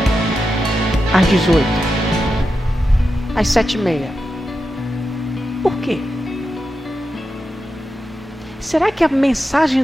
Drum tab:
CC |x-x-x-x-x-x-x---|----------------|----------------|----------------|
SD |--------o-----o-|----------------|----------------|----------------|
FT |---------------o|----------------|----------------|----------------|
BD |o-----o---o-----|----------------|----------------|----------------|